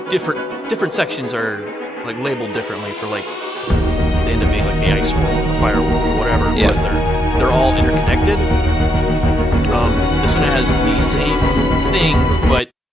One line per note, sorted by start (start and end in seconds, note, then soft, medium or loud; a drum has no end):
0.00 0.75 D#3 medium
0.00 0.79 C#4 medium
0.00 0.75 F#4 medium
0.00 3.70 B4 medium
0.00 riser medium
0.06 0.12 D#2 soft
0.06 0.15 D#3 medium
0.06 0.11 C#4 soft
0.06 0.12 B4 soft
0.21 0.29 D#2 medium
0.21 0.27 D#2 soft
0.21 0.26 F#3 soft
0.21 0.26 D#4 soft
0.35 0.42 D#2 soft
0.35 0.44 D#3 medium
0.35 0.41 C#4 soft
0.35 0.41 B4 soft
0.49 0.58 D#2 soft
0.49 0.56 D#2 soft
0.49 0.56 B3 soft
0.49 0.56 F#4 soft
0.64 0.71 D#2 soft
0.64 0.73 D#3 soft
0.64 0.70 C#4 soft
0.64 0.70 B4 soft
0.77 0.87 D#2 medium
0.77 0.85 D#2 soft
0.77 0.84 D#3 soft
0.77 3.67 D#3 medium
0.77 0.84 B3 soft
0.77 3.70 D#4 medium
0.77 3.70 G#4 medium
0.93 0.99 D#2 soft
0.93 1.02 D#2 soft
0.93 0.99 B3 soft
0.93 0.99 G#4 soft
1.08 1.14 D#2 soft
1.08 1.17 D#3 medium
1.08 1.14 G#3 soft
1.08 1.14 D#4 soft
1.23 1.28 D#2 soft
1.23 1.32 D#2 soft
1.23 1.29 B3 soft
1.23 1.28 G#4 soft
1.37 1.46 D#2 medium
1.37 1.43 D#2 soft
1.37 1.43 D#3 soft
1.37 1.43 B3 soft
1.52 1.61 D#2 soft
1.66 1.72 D#2 soft
1.66 1.75 D#2 soft
1.66 1.72 G#3 soft
1.66 1.72 D#4 soft
1.80 1.87 D#2 soft
1.80 1.90 D#2 soft
1.80 1.86 B3 soft
1.80 1.86 G#4 soft
1.96 2.01 D#2 soft
1.96 2.04 D#2 medium
1.96 2.02 D#3 soft
1.96 2.01 B3 soft
2.11 2.19 D#3 soft
2.24 2.30 D#2 soft
2.24 2.34 D#2 soft
2.24 2.30 G#3 soft
2.24 2.30 D#4 soft
2.40 2.48 D#2 soft
2.53 2.59 D#2 soft
2.53 2.63 D#2 medium
2.53 2.59 D#3 soft
2.53 2.59 B3 soft
2.69 2.77 D#2 soft
2.82 2.88 D#2 soft
2.82 2.92 D#3 soft
2.82 2.88 G#3 soft
2.82 2.88 D#4 soft
2.96 3.03 D#2 soft
2.96 3.06 D#3 soft
2.96 3.03 B3 soft
2.96 3.02 G#4 soft
3.11 3.21 D#2 medium
3.11 3.18 D#2 soft
3.11 3.17 D#3 soft
3.11 3.17 B3 soft
3.26 3.33 D#2 soft
3.26 3.36 D#3 medium
3.26 3.32 B3 soft
3.26 3.32 G#4 soft
3.40 3.50 D#2 soft
3.40 3.47 D#2 soft
3.40 3.46 G#3 soft
3.40 3.46 D#4 soft
3.54 3.62 D#2 soft
3.54 3.64 D#3 soft
3.54 3.60 B3 soft
3.54 3.60 G#4 soft
3.69 6.57 D#1 medium
3.69 3.76 D#2 medium
3.69 3.79 D#2 medium
3.69 3.76 D#2 medium
3.69 3.75 D#3 soft
3.69 6.57 D#3 soft
3.69 6.58 D#3 medium
3.69 6.58 F#3 soft
3.69 6.57 A#3 medium
3.69 6.57 D#4 soft
3.69 6.58 D#4 medium
3.69 6.58 F#4 soft
3.69 6.58 F#4 medium
3.69 6.58 A#4 soft
3.69 6.58 A#4 medium
3.69 4.83 D#5 medium
3.69 taiko medium
3.69 impact medium
3.84 3.91 D#2 soft
3.84 3.94 D#2 medium
3.84 3.90 D#3 soft
3.98 4.05 D#2 soft
3.98 4.08 D#2 medium
3.98 4.05 D#2 soft
3.98 4.04 D#3 soft
4.13 4.22 D#2 medium
4.13 4.20 D#2 medium
4.13 4.19 D#3 medium
4.29 4.38 D#2 medium
4.42 4.49 D#2 medium
4.42 4.52 D#2 medium
4.42 4.48 D#3 medium
4.42 taiko medium
4.57 4.63 D#2 soft
4.57 4.64 D#2 soft
4.57 4.63 D#3 soft
4.57 4.67 D#3 soft
4.73 4.82 D#2 medium
4.85 4.91 D#2 medium
4.85 4.93 D#2 medium
4.85 4.96 D#2 medium
4.85 4.92 D#3 soft
4.85 5.06 F#5 medium
4.85 taiko medium
5.01 5.07 D#2 soft
5.01 5.07 D#3 soft
5.01 5.11 D#3 medium
5.07 5.26 G#5 medium
5.15 5.21 D#2 soft
5.15 5.22 D#2 soft
5.15 5.25 D#2 medium
5.15 5.21 D#3 soft
5.15 taiko medium
5.28 5.37 D#2 soft
5.28 5.40 D#2 soft
5.28 5.36 D#3 soft
5.28 5.44 A#5 medium
5.46 5.54 D#2 soft
5.46 6.59 A#5 medium
5.59 5.65 D#2 medium
5.59 5.69 D#2 medium
5.59 5.65 D#3 soft
5.59 taiko medium
5.73 5.79 D#2 soft
5.73 5.80 D#2 soft
5.73 5.83 D#2 medium
5.73 5.79 D#3 soft
5.88 5.98 D#2 medium
5.88 5.95 D#2 medium
5.88 5.94 D#3 medium
5.88 taiko medium
6.02 6.09 D#2 soft
6.02 6.13 D#2 soft
6.02 6.08 D#3 soft
6.17 6.24 D#2 soft
6.17 6.23 D#3 soft
6.17 6.27 D#3 medium
6.32 6.38 D#2 medium
6.32 6.39 D#2 medium
6.32 6.42 D#2 medium
6.32 6.38 D#3 medium
6.32 taiko medium
6.46 6.53 D#2 soft
6.46 6.56 D#2 medium
6.46 6.52 D#3 soft
6.61 12.40 D#1 medium
6.61 6.67 D#2 medium
6.61 6.71 D#2 medium
6.61 12.27 D#3 soft
6.61 12.40 D#3 medium
6.61 6.67 D#3 medium
6.61 12.27 F#3 soft
6.61 9.49 A#3 soft
6.61 9.49 D#4 medium
6.61 9.49 D#4 soft
6.61 9.49 D#4 medium
6.61 12.40 F#4 medium
6.61 12.40 F#4 soft
6.61 9.48 A#4 medium
6.61 9.49 A#4 soft
6.61 8.32 G#5 medium
6.61 taiko medium
6.76 6.82 D#2 soft
6.76 6.85 D#2 medium
6.76 6.82 D#3 soft
6.90 6.96 D#2 soft
6.90 6.97 D#2 soft
6.90 7.00 D#2 medium
6.90 6.97 D#3 soft
7.05 7.11 D#2 medium
7.05 7.14 D#2 medium
7.05 7.11 D#3 medium
7.21 7.29 D#2 medium
7.34 7.40 D#2 medium
7.34 7.43 D#2 medium
7.34 7.40 D#3 medium
7.34 taiko medium
7.48 7.54 D#2 soft
7.48 7.55 D#2 soft
7.48 7.55 D#3 soft
7.48 7.58 D#3 medium
7.64 7.73 D#2 medium
7.77 7.83 D#2 medium
7.77 7.84 D#2 medium
7.77 7.87 D#2 medium
7.77 7.84 D#3 medium
7.77 taiko medium
7.92 7.98 D#2 soft
7.92 7.98 D#3 soft
7.92 8.02 D#3 medium
8.06 8.13 D#2 medium
8.06 8.16 D#2 medium
8.06 8.12 D#3 medium
8.06 taiko medium
8.21 8.28 D#2 soft
8.21 8.31 D#2 medium
8.21 8.27 D#3 soft
8.37 8.46 D#2 medium
8.37 9.24 F#5 medium
8.50 8.57 D#2 medium
8.50 8.60 D#2 medium
8.50 8.56 D#3 soft
8.50 taiko medium
8.64 8.70 D#2 soft
8.64 8.71 D#2 soft
8.64 8.74 D#2 medium
8.64 8.71 D#3 soft
8.79 8.85 D#2 medium
8.79 8.89 D#2 medium
8.79 8.85 D#3 medium
8.79 taiko medium
8.94 9.00 D#2 soft
8.94 9.04 D#2 medium
8.94 9.00 D#3 soft
9.09 9.14 D#2 soft
9.09 9.14 D#3 soft
9.09 9.18 D#3 medium
9.23 9.29 D#2 medium
9.23 9.32 D#2 medium
9.23 9.29 D#2 medium
9.23 9.29 D#3 medium
9.23 taiko medium
9.38 9.43 D#2 soft
9.38 9.47 D#2 medium
9.38 9.44 D#3 soft
9.52 9.58 D#2 medium
9.52 9.61 D#2 medium
9.52 9.59 D#2 medium
9.52 9.58 D#3 medium
9.52 12.27 B3 medium
9.52 12.27 C#4 medium
9.52 12.43 C#4 medium
9.52 12.44 C#4 medium
9.52 12.44 B4 medium
9.52 12.40 B4 medium
9.52 11.23 F#5 medium
9.52 taiko medium
9.67 9.73 D#2 soft
9.67 9.76 D#2 medium
9.67 9.73 C#3 soft
9.82 9.88 D#2 soft
9.82 9.91 D#2 medium
9.82 9.88 C#3 soft
9.96 10.02 D#2 medium
9.96 10.05 D#2 medium
9.96 10.03 D#3 medium
10.11 10.20 D#2 medium
10.25 10.31 D#2 medium
10.25 10.34 D#2 medium
10.25 10.31 D#3 medium
10.25 taiko medium
10.40 10.46 D#2 medium
10.40 10.46 D#2 soft
10.40 10.46 C#3 soft
10.40 10.49 D#3 medium
10.55 10.63 D#2 medium
10.68 10.75 D#2 medium
10.68 10.78 D#2 medium
10.68 10.75 D#2 medium
10.68 10.74 D#3 medium
10.68 taiko medium
10.84 10.90 D#2 soft
10.84 10.90 C#3 soft
10.84 10.93 D#3 medium
10.98 11.04 D#2 medium
10.98 11.07 D#2 medium
10.98 11.04 D#3 medium
10.98 taiko medium
11.12 11.21 D#2 medium
11.12 11.19 D#2 soft
11.12 11.19 C#3 soft
11.27 11.36 D#2 medium
11.27 12.42 B5 medium
11.42 11.47 D#2 medium
11.42 11.51 D#2 medium
11.42 11.48 D#3 medium
11.42 taiko medium
11.56 11.62 D#2 medium
11.56 11.62 D#2 soft
11.56 11.66 D#2 medium
11.56 11.63 C#3 medium
11.71 11.77 D#2 medium
11.71 11.80 D#2 medium
11.71 11.77 D#3 medium
11.71 taiko medium
11.86 11.91 D#2 medium
11.86 11.95 D#2 medium
11.86 11.92 D#2 soft
11.86 11.91 C#3 medium
12.00 12.06 D#2 soft
12.00 12.06 C#3 medium
12.00 12.09 D#3 medium
12.14 12.20 D#2 medium
12.14 12.21 D#2 medium
12.14 12.24 D#2 medium
12.14 12.20 D#3 medium
12.14 taiko medium
12.28 12.35 D#2 medium
12.28 12.38 D#2 medium
12.28 12.34 C#3 medium
12.42 12.59 D#1 medium
12.42 12.49 D#2 medium
12.42 12.52 D#2 medium
12.42 12.50 D#2 medium
12.42 12.59 D#3 medium
12.42 12.49 D#3 medium
12.42 12.59 D#3 medium
12.42 12.59 G#3 medium
12.42 12.59 D#4 medium
12.42 12.59 G#4 medium
12.42 12.59 D#5 medium
12.42 12.59 B5 medium
12.42 taiko loud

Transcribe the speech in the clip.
different different sections are like labeled differently for like they end up being like the ice world or the fire world or whatever Yeah. but they're they're all interconnected. Um this one has the same thing but